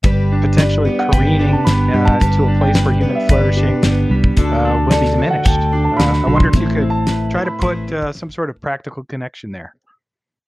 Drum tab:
HH |x---x---x---x---|x---x---x---x---|x---x---x---x---|x---x---x---x---|
SD |----o-------o---|----o-------o---|----oo------oo--|----o-------oo--|
BD |o-------o------o|o-------o------o|o-------o------o|o-------o--o-o-o|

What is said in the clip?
potentially careening uh, to a place where human flourishing uh, will be diminished. Uh, I wonder if you could try to put some sort of practical connection there.